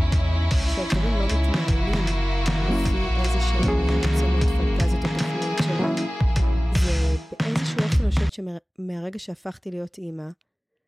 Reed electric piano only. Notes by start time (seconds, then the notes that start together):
2.68 F#3 A#3 C#4
2.72 E4
3.59 F#3 A#3
3.65 C#4 G#4
5.79 F#3 A#3 C#4
5.84 E4